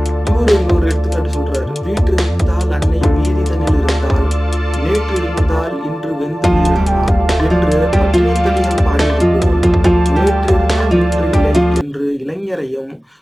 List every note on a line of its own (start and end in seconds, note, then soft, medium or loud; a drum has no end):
0.00 0.24 D2 loud
0.00 2.98 D3 medium
0.00 2.99 D4 medium
0.00 2.99 F4 medium
0.00 3.00 F4 medium
0.00 2.99 A4 medium
0.00 3.00 A4 medium
0.00 2.99 D5 medium
0.00 2.99 A5 medium
0.06 closed hi-hat medium
0.27 0.68 D2 loud
0.27 kick loud
0.27 closed hi-hat medium
0.48 finger snap medium
0.48 snare loud
0.48 closed hi-hat medium
0.69 1.67 D2 loud
0.69 kick medium
0.91 closed hi-hat medium
1.12 closed hi-hat medium
1.33 closed hi-hat medium
1.55 closed hi-hat medium
1.65 1.83 D3 loud
1.76 closed hi-hat medium
1.81 1.96 D2 loud
1.97 2.31 D2 loud
1.97 kick loud
1.97 closed hi-hat medium
2.18 finger snap medium
2.18 snare loud
2.18 closed hi-hat medium
2.29 2.39 F2 loud
2.40 2.81 D2 loud
2.40 kick medium
2.40 closed hi-hat medium
2.61 closed hi-hat medium
2.82 3.03 D2 loud
2.82 kick medium
2.82 closed hi-hat medium
3.01 3.65 D2 loud
3.01 6.39 D3 medium
3.01 6.39 D4 medium
3.01 6.41 F4 medium
3.01 6.40 F4 medium
3.01 6.41 A4 medium
3.01 6.41 D5 medium
3.01 6.41 A5 medium
3.01 kick loud
3.01 closed hi-hat medium
3.05 6.41 A4 medium
3.25 closed hi-hat medium
3.46 closed hi-hat medium
3.67 4.08 D2 loud
3.67 kick loud
3.67 closed hi-hat medium
3.89 finger snap medium
3.89 snare loud
3.89 closed hi-hat medium
4.10 5.34 D2 loud
4.10 kick medium
4.31 closed hi-hat medium
4.53 closed hi-hat medium
4.74 closed hi-hat medium
4.95 closed hi-hat medium
5.16 closed hi-hat medium
5.38 5.58 D2 loud
5.38 kick loud
5.38 closed hi-hat medium
6.44 7.05 D2 loud
6.44 6.74 F3 loud
6.44 6.74 F4 loud
6.44 9.81 F4 medium
6.44 11.81 A4 medium
6.44 11.81 D5 medium
6.44 6.84 A5 loud
6.44 11.81 A5 loud
6.44 kick loud
6.44 closed hi-hat medium
6.44 impact medium
6.65 closed hi-hat medium
6.76 7.26 G3 medium
6.76 7.26 G4 medium
6.86 7.07 G5 loud
6.86 closed hi-hat medium
7.08 7.89 D2 loud
7.08 7.48 F5 loud
7.08 kick loud
7.08 closed hi-hat medium
7.29 7.47 A3 medium
7.29 7.46 A4 medium
7.29 finger snap loud
7.29 snare loud
7.29 closed hi-hat medium
7.40 cross-stick medium
7.50 7.91 F3 medium
7.50 7.90 F4 medium
7.50 8.10 D5 medium
7.72 closed hi-hat medium
7.93 8.75 D2 loud
7.93 8.10 G3 medium
7.93 8.10 G4 medium
7.93 kick loud
7.93 closed hi-hat medium
8.13 8.44 F3 medium
8.13 8.44 F4 loud
8.13 8.95 F5 loud
8.13 closed hi-hat medium
8.36 closed hi-hat medium
8.46 8.96 G3 medium
8.46 8.96 G4 medium
8.57 closed hi-hat soft
8.64 closed hi-hat medium
8.71 closed hi-hat medium
8.78 9.22 D2 loud
8.78 kick loud
8.78 closed hi-hat medium
8.99 9.17 A3 medium
8.99 9.16 A4 loud
8.99 9.20 D5 medium
8.99 finger snap loud
8.99 snare loud
8.99 closed hi-hat medium
9.10 cross-stick medium
9.20 9.33 F2 loud
9.20 9.61 F3 medium
9.20 9.61 F4 medium
9.20 9.41 D#5 loud
9.20 closed hi-hat medium
9.31 9.41 D2 loud
9.42 9.62 D2 loud
9.42 kick medium
9.42 closed hi-hat medium
9.63 9.73 D2 loud
9.63 9.81 F3 medium
9.63 9.80 F4 medium
9.63 kick medium
9.63 closed hi-hat medium
9.74 9.84 D2 loud
9.74 kick medium
9.84 10.46 D2 loud
9.84 10.15 F3 medium
9.84 11.81 F4 medium
9.84 10.14 F4 loud
9.84 10.24 A5 loud
9.84 kick loud
9.84 closed hi-hat medium
10.06 closed hi-hat medium
10.16 10.67 G3 medium
10.16 10.66 G4 medium
10.27 10.47 G5 loud
10.27 closed hi-hat medium
10.48 11.30 D2 loud
10.48 10.88 F5 medium
10.48 kick loud
10.48 closed hi-hat medium
10.69 10.87 A3 medium
10.69 10.87 A4 medium
10.69 finger snap loud
10.69 snare loud
10.69 closed hi-hat medium
10.80 cross-stick medium
10.91 11.31 F3 medium
10.91 11.31 F4 medium
10.91 11.51 D5 medium
11.12 closed hi-hat medium
11.33 11.81 D2 loud
11.33 11.51 G3 medium
11.33 11.51 G4 medium
11.33 kick medium
11.33 closed hi-hat medium
11.54 11.81 F3 medium
11.54 11.81 F4 loud
11.54 11.81 F5 loud
11.54 closed hi-hat medium
11.76 closed hi-hat medium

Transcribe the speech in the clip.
இவர் இங்க ஒரு எடுத்துக்காட்டு சொல்றாரு. வீட்டில் இருந்தால் அன்னை வீதிதனில் இருந்தால் நேற்று இருந்தால் இன்று வெந்து நீரானால் என்று பட்டினத்தடிகள் பாடியது போல் நேற்றிருந்தான் இன்றில்லை என்று இளைஞரையும்